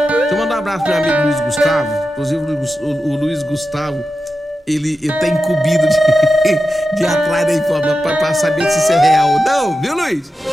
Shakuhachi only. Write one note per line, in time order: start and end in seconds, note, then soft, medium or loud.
0.00 0.10 D5 medium
0.11 0.57 D5 medium
0.79 0.88 G5 soft
0.86 1.12 D#5 medium
1.11 1.59 D5 medium
1.60 4.56 D5 medium
5.13 7.07 D#5 medium
7.10 8.13 D5 medium
8.12 8.41 D#5 medium
8.41 8.61 D5 medium
8.62 9.11 D#5 medium
9.11 10.08 G5 medium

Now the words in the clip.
Deixa eu mandar um abraço pro meu amigo Luiz Gustavo. Inclusive, o Luiz, o, Luiz Gustavo, ele, ele tá incumbido de, de atrás da informação pra saber se isso é real ou não, viu, Luiz?